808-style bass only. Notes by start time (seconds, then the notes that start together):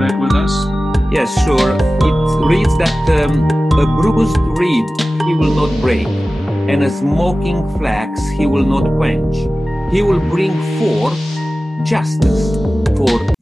0.31 G1
0.94 G1
1.37 G1
1.69 G2
1.80 G1
2.01 D#1
2.43 D#1
2.65 D#1
3.07 D#1
3.39 D#2
3.71 D#1
4.35 D#1
5.41 G1
5.84 D2
6.05 G2
6.26 F#1
6.37 G2
6.48 G2
7.11 G1
7.75 G1
8.18 G1
8.50 G2
8.60 G1
8.82 D#1
9.24 D#1
9.45 D#1
9.88 D#1
10.20 D#2
12.22 G1
12.65 D2
12.86 G2
13.07 F#1
13.18 G2
13.28 G2